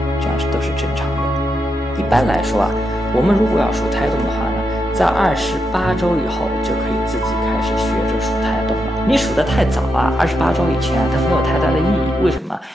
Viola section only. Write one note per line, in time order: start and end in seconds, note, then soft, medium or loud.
0.00 2.07 C#4 soft
0.00 2.08 E4 soft
2.10 5.78 C#4 soft
2.10 5.77 E4 soft
5.82 9.44 C#4 soft
5.82 9.44 E4 soft
9.47 12.38 C4 soft
9.47 12.38 E4 soft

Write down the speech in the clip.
这样是都是正常的。一般来说啊。我们如果要数胎动的话呢，在二十八周以后就可以自己开始学着数胎动了。你数的太早啊，二十八周以前啊，它没有太大的意义。为什么？